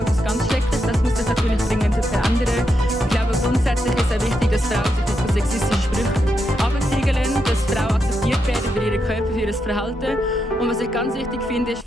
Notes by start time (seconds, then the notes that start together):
Already playing: E3 A3 B3 A4 B4
0.07 A3, kick, closed hi-hat, shaker
0.18 A1 E4, closed hi-hat, shaker
0.29 A3, open hi-hat, shaker
0.39 A1 A4, closed hi-hat, shaker
0.50 A3, kick, clap, closed hi-hat, shaker
0.61 B4, closed hi-hat, shaker
0.72 A1 A3, open hi-hat, shaker
0.83 A1 E4, closed hi-hat, shaker
0.94 A3, kick, closed hi-hat, shaker
1.05 G1 A4, closed hi-hat, shaker
1.16 A3, open hi-hat, shaker
1.26 A1 B4, closed hi-hat, shaker
1.37 A3, kick, clap, closed hi-hat, shaker
1.48 E4, closed hi-hat
1.59 A2 A3, open hi-hat, shaker
1.70 A1 A4, closed hi-hat, shaker
1.80 D3 F3 B3 F4, kick, closed hi-hat, shaker
1.92 B1 F4, closed hi-hat, shaker
2.03 B3, open hi-hat, shaker
2.13 B1 B4, closed hi-hat, shaker
2.24 B3, kick, clap, closed hi-hat, shaker
2.35 D5, closed hi-hat, shaker
2.46 B1 B3, open hi-hat, shaker
2.57 B1 F4, closed hi-hat, shaker
2.68 B3, kick, closed hi-hat, shaker
2.79 B1 B4, closed hi-hat
2.89 B3, open hi-hat, shaker
3.00 B1 D5, closed hi-hat, shaker
3.11 B3, kick, clap, closed hi-hat, shaker
3.22 F4, closed hi-hat
3.33 B1 B3, open hi-hat, mid tom, shaker
3.44 B1 B4, closed hi-hat, shaker
3.55 B3, kick, closed hi-hat, shaker
3.65 B1 F4, closed hi-hat, shaker
3.77 B3, open hi-hat, shaker
3.87 B1 B4, closed hi-hat, shaker
3.98 B3, kick, clap, closed hi-hat, shaker
4.09 D5, closed hi-hat, shaker
4.20 B1 B3, open hi-hat, shaker
4.31 B1 F4, closed hi-hat, shaker
4.42 B3, kick, closed hi-hat, shaker
4.53 B1 B4, closed hi-hat
4.63 B3, open hi-hat, shaker
4.74 B1 D5, closed hi-hat, shaker
4.85 B3, kick, clap, closed hi-hat, shaker
4.96 F4, closed hi-hat
5.07 B1 B3, open hi-hat, shaker
5.18 B1 B4, closed hi-hat, shaker
5.29 G3 C4 G4 C5, kick, closed hi-hat, shaker
5.39 G1 D4, closed hi-hat, shaker
5.50 G3, open hi-hat, shaker
5.61 G1 G4, closed hi-hat, shaker
5.72 G3, kick, clap, closed hi-hat, shaker
5.83 C5, closed hi-hat, shaker
5.94 G1 G3, open hi-hat, shaker
6.05 G1 D4, closed hi-hat, shaker
6.16 G3, kick, closed hi-hat, shaker
6.27 G1 G4, closed hi-hat
6.38 G3, open hi-hat, shaker
6.48 G1 C5, closed hi-hat, shaker
6.59 G3, kick, clap, closed hi-hat, shaker
6.70 D4, closed hi-hat
6.81 G1 G3, open hi-hat, mid tom, shaker
6.92 G1 G4, closed hi-hat, shaker
7.03 G3, kick, closed hi-hat, shaker
7.13 G1 D4, closed hi-hat, shaker
7.24 G3, open hi-hat, shaker
7.35 G1 G4, closed hi-hat, shaker
7.46 G3, kick, clap, closed hi-hat, shaker
7.57 C5, closed hi-hat, shaker
7.68 G1 G3, open hi-hat, shaker
7.79 G1 D4, closed hi-hat, shaker
7.90 G3, kick, closed hi-hat, shaker
8.00 G1 G4, open hi-hat, shaker
8.11 G3, open hi-hat, shaker
8.22 G1 C5, closed hi-hat, mid tom, shaker
8.33 G3, kick, clap, closed hi-hat, shaker
8.44 D4, clap, closed hi-hat, shaker
8.55 G1 G3, clap, open hi-hat, shaker
8.66 F1 G4, closed hi-hat, shaker
8.76 E3 A3 B3 A4 B4, sub drop
9.20 A4
9.53 B4
10.07 A4
10.18 A4
10.50 G4 A4
10.94 G4
11.27 B4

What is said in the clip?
etwas ganz schrecklich. Das muss sich natürlich dringend verändern. Ich glaube grundsätzlich ist es auch wichtig, dass Frauen sich nicht von sexistischen Sprüchen abkriegen lassen, dass Frauen akzeptiert werden für ihren Körper, für ihr Verhalten. Und was ich ganz wichtig finde, ist